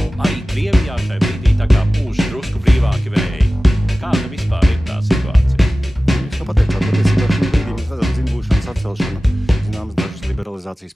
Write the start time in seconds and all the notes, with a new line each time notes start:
0.12 G1
0.24 snare, closed hi-hat
0.48 G#1, closed hi-hat
0.60 D#2
0.73 D#2, kick, snare, closed hi-hat
0.97 G#2, closed hi-hat
1.21 F#1, snare, closed hi-hat
1.45 G1, kick, closed hi-hat
1.70 G#1, kick, snare, closed hi-hat
1.94 closed hi-hat
2.07 G1
2.19 snare, closed hi-hat
2.43 G#1, closed hi-hat
2.55 D#2
2.67 C2, kick, snare, closed hi-hat
2.91 G#2, closed hi-hat
3.16 F#1, snare, closed hi-hat
3.41 G1, kick, closed hi-hat
3.65 G#1, kick, snare, closed hi-hat
3.89 closed hi-hat
4.01 G1
4.13 snare, closed hi-hat
4.38 G#1, closed hi-hat
4.49 D#2
4.62 D#2, kick, snare, closed hi-hat
4.86 G#2, closed hi-hat
5.10 B1, snare, closed hi-hat
5.35 C2, kick, closed hi-hat
5.59 C#2, kick, snare, closed hi-hat
5.83 closed hi-hat
5.95 C2
6.08 snare, closed hi-hat
6.32 C#2, closed hi-hat
6.44 G#2
6.57 G#1, kick, snare
6.69 snare
6.81 G#2, snare
6.93 snare
7.05 G#1, snare
7.17 snare
7.29 snare
7.41 G#1, snare
7.53 G#1, kick, snare, closed hi-hat
7.78 D#2, closed hi-hat
8.02 C2, snare, closed hi-hat
8.27 closed hi-hat
8.39 G#1
8.51 D#2, kick, snare, closed hi-hat
8.64 snare
8.76 G#2, closed hi-hat
9.00 F#1, snare, closed hi-hat
9.24 G1, kick, closed hi-hat
9.49 G#1, kick, snare, closed hi-hat
9.73 D#2, closed hi-hat
9.98 snare, closed hi-hat
10.22 C2, closed hi-hat
10.33 G#1